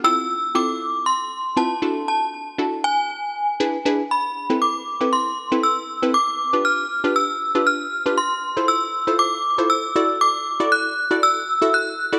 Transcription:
X:1
M:4/4
L:1/16
Q:1/4=118
K:Am
V:1 name="Synth bell"
e'4 d'4 c'4 a4 | a4 z2 ^g8 z2 | b4 d'4 c'4 e'4 | d'4 f'4 e'4 f'4 |
c'4 e'4 d'4 e'4 | d'4 ^f'4 e'4 f'4 |]
V:2 name="Synth stab"
[CEFA]3 z [CEFA]4- [CEFA] z3 [CEFB] z [DE^FA]2- | [DE^FA]3 z [DEFA]4 z4 [DE^GB] z [DEGB] z | z3 [CEAB]3 z [CEAB]3 z [CEAB]3 z [CEAB] | z3 [DFGB]3 z [DFGB]3 z [DFGB]3 z [DFGB] |
z3 [EFAc]3 z [EFAc]3 z [EFAc]3 [E^FAd]2- | [E^FAd]2 z [EFAd]3 z [EFAd]3 z [EFAe]3 z [EFAd] |]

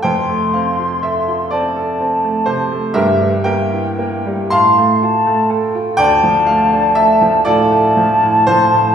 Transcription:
X:1
M:6/8
L:1/16
Q:3/8=40
K:F
V:1 name="Flute"
c'6 a4 z2 | g6 f2 a2 g2 | [K:Dm] a6 a6 |]
V:2 name="Grand piano"
[cg]2 f2 e2 d4 c2 | [GBe]2 [Beg]4 [fac']6 | [K:Dm] [dg]2 f2 e2 [FAd]4 c2 |]
V:3 name="Grand piano"
[F,,,F,,] A, C F A F C A C A, C, A, | [G,,,G,,] G, B, E B, G, A,, A, F A, A F | [K:Dm] D,, F, A, D A, F, A,, A, F, A,, F, A,, |]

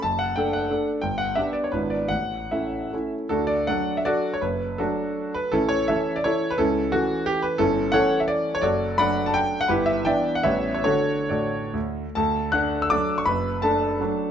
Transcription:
X:1
M:3/4
L:1/16
Q:1/4=166
K:D
V:1 name="Grand piano"
a2 f2 g2 f4 z2 | g2 f2 e2 d c B2 d2 | f4 e6 z2 | [DFA]2 d2 [Adf]3 e [FAd]3 c |
B4 [DFA]6 B2 | [CEA]2 c2 [Ace]3 d [EAc]3 B | [CEA]4 F4 G2 B2 | [CEA]4 [Acf]3 e d3 c |
[FAd]4 [dfb]3 a g3 f | [EGB]2 e2 [deg]3 f [Bce]3 c | [FAc]4 [FAd]4 z4 | [Aa]4 [ff']3 e' [dd']3 c' |
[Bb]4 [Aa]8 |]
V:2 name="Grand piano"
F,,,4 [A,DA]4 [A,DA]4 | G,,,4 [B,DG]4 [^G,,,B,DE]4 | A,,,4 [A,CE]4 [A,CE]4 | D,,4 [F,A,D]8 |
F,,,4 [F,A,]8 | A,,,4 [E,A,C]8 | C,,4 [E,A,C]8 | G,,,4 [E,A,C]8 |
F,,,4 [F,A,D]8 | G,,,4 [E,B,D]4 [A,,,G,B,C]4 | [D,A,D]4 A,,4 D,,4 | D,,4 [A,D]4 [F,A,D]4 |
F,,,4 [A,D]4 [F,A,D]4 |]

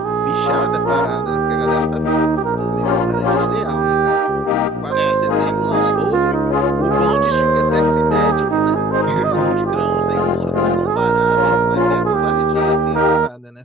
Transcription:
X:1
M:3/4
L:1/16
Q:"Swing" 1/4=148
K:Ebmix
V:1 name="Flugelhorn"
A8 B2 A2 | G4- G z3 E3 G | B A3 (3G2 F2 B2 G A3 | G8- G2 z2 |
c4 B4 A2 G2 | F2 E2 A F2 G A2 d2 | c4 B4 A2 G2 | E2 A2 c B2 e F3 G |
A4- A z3 F3 A | B8 F3 A | G4 G4 B4 |]
V:2 name="Accordion"
z4 [B,DF]2 z2 [B,DF]2 z2 | z4 [B,EG]2 z2 [B,EG]2 z2 | z4 [B,DF]2 z2 [B,DF]2 z2 | z4 [B,EG]2 z2 [B,EG]2 z2 |
z4 [B,EA]2 z2 [B,EA]2 z2 | z4 [A,DF]2 z2 [A,DF]2 z2 | z4 [G,B,E]2 z2 [G,B,E]2 z2 | z4 [A,CE]2 z2 [A,CE]2 z2 |
z4 [A,CF]2 z2 [A,CF]2 z2 | z4 [B,DF]2 z2 [B,DF]2 z2 | z4 [B,EG]2 z2 [B,EG]2 z2 |]
V:3 name="Tuba" clef=bass
B,,,12 | E,,12 | B,,,12 | E,,6 D,,2 C,,2 B,,,2 |
A,,,12 | D,,12 | E,,12 | A,,,12 |
F,,,12 | B,,,12 | E,,12 |]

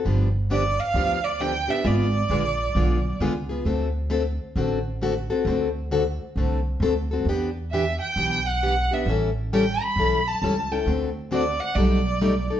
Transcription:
X:1
M:4/4
L:1/8
Q:"Swing" 1/4=133
K:Dmix
V:1 name="Violin"
z2 d =f2 d g e | d6 z2 | z8 | z8 |
z2 e g2 f2 e | z2 g b2 a2 g | z2 d f d3 z |]
V:2 name="Steel-string acoustic guitar"
[D,=F,B,DG] z [D,F,B,DG] z [D,F,B,DG] z [D,F,B,DG] [B,DG] | [D,^G,B,^E^G] z [D,G,B,EG] z [D,G,B,EG] z [D,G,B,EG] [B,EG] | [D,A,CFA] z [D,A,CFA] z [D,A,CFA] z [D,A,CFA] [CFA] | [D,A,CFA] z [D,A,CFA] z [D,A,CFA] z [D,A,CFA] [CFA] |
[E,B,DG] z [E,B,DG] z [E,B,DG] z [E,B,DG] [B,DG] | [E,G,^CEA] z [E,G,CEA] z [E,G,CEA] z [E,G,CEA] [CEA] | [D,A,CFA] z [D,A,CFA] z [B,,G,A,^DA] z [B,,G,A,DA] [A,DA] |]
V:3 name="Upright bass" clef=bass
G,,,4 D,,4 | ^G,,,2 _B,,,2 =B,,,2 ^C,,2 | D,,4 A,,,4 | D,,4 C,,2 D,,2 |
E,,4 B,,,4 | A,,,4 B,,,2 ^C,,2 | D,,4 B,,,4 |]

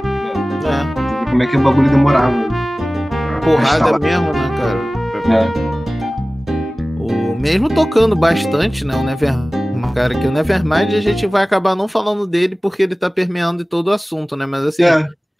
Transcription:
X:1
M:4/4
L:1/8
Q:1/4=196
K:Cdor
V:1 name="Trumpet"
G2 F2 E2 C2 | D F G D2 F G2 | F2 D2 B,2 B,2 | D z G2 F G F2 |
B6 z2 | z8 | z8 | z8 |
z8 | z8 |]
V:2 name="Nylon-string guitar"
z2 [CEG] [CEG] [CEG] z [CEG] z | z2 [B,DF] [B,DG] [B,DG] z [B,DG] z | z2 [B,DF] [B,DG] [B,DG] z [B,DG] z | z2 [B,DF] [B,DF] [B,DG] z [B,DG] z |
z2 [B,DG] [B,DFB] [B,DFc] d [B,DFf] g | z2 [CEG] z3 [CEG] z | z2 [CEG] z2 g [CEGe] c | z2 [CEG] z3 [CEG] z |
z2 [CEG] z3 [CEG] z | [B,DF] z6 z |]
V:3 name="Fingered electric bass" clef=bass
C,, z G,,2 E,,2 C,, z | B,,, z F,,2 D,,2 B,,, z | B,,, z F,,2 D,,2 B,,, z | B,,, z F,,2 D,,2 B,,, z |
B,,, z F,,2 D,,2 B,,, z | C,,2 E,, z E,,2 G,,2 | C,,2 E,, z E,,2 G,,2 | C,,2 E,, z E,,2 G,,2 |
C,,2 E,, z E,,2 G,,2 | B,,, z6 z |]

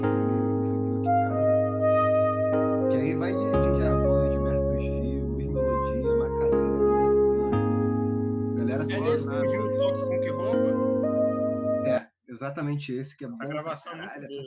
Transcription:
X:1
M:4/4
L:1/16
Q:1/4=60
K:Ab
V:1 name="Soft synth lead"
z4 f e2 e4 c2 d2 e | d4 z2 c2 B B2 A3 z2 | z4 B c2 d c4 e2 e2 |]
V:2 name="Tine electric piano"
[CEAB]8 z2 [CEAB]4 [A,DFA]2- | [A,DFA]6 z4 [A,DFA]4 [B,CEA]2- | [B,CEA]6 z4 [B,CEB]6 |]
V:3 name="Tine electric piano" clef=bass
A,,12- A,,2 [D,,D,]2- | [D,,D,]12- [D,,D,]2 A,,2- | A,,12- A,,2 z2 |]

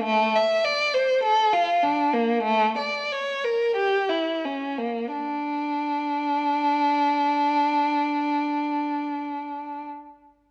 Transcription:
X:1
M:4/4
L:1/16
Q:1/4=45
K:Aphr
V:1 name="Violin"
A, e d c A F D B, A, d ^c B G E ^C B, | D16 |]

